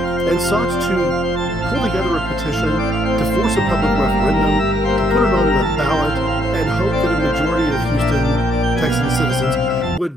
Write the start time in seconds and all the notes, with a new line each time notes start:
Already playing: F1 F2
0.04 F5
0.17 C5
0.31 A5
0.44 C3 F5
0.57 C5
0.71 C4 D5
0.83 F5
0.97 C4 C5
1.10 F5
1.23 C5
1.36 A5
1.49 A1 A2 A5
1.62 F5
1.74 C4 G5
1.87 F5
2.01 C4 C5
2.14 F5
2.27 C5
2.40 A5
2.52 A1 A2 F5
2.66 C5
2.79 C4 D5
2.92 F5
3.05 C4 C5
3.18 F5
3.30 C5
3.43 A5
3.56 G1 G2 A#5
3.68 E5
3.81 A#3 F5
3.95 E5
4.07 A#3 A#4
4.20 E5
4.33 A#4
4.46 A#5
4.59 G1 G2 E5
4.72 A#4
4.84 A#3 C5
4.97 E5
5.10 A#3 A#4
5.23 E5
5.36 A#4
5.49 A#5
5.62 A1 A2 A5
5.77 F5
5.89 C4 G5
6.02 F5
6.15 C4 C5
6.27 F5
6.41 C5
6.54 A5
6.66 A1 A2 F5
6.79 C5
6.93 C4 D5
7.06 F5
7.19 C4 C5
7.33 F5
7.45 C5
7.59 A5
7.71 A#1 A#2 G5
7.85 D5
7.98 D4 E5
8.11 G5
8.24 D4 D5
8.37 G5
8.51 D5
8.63 G5
8.76 B1 B2 G#5
8.89 F5
9.02 D4 G5
9.16 F5
9.29 C2 C3 G5
9.42 E5
9.56 F5
9.69 E5
9.82 F1 F2 A5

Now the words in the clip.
and sought to pull together a petition to force a public referendum, to put it on the ballot, and hope that a majority of Houston Texan citizens would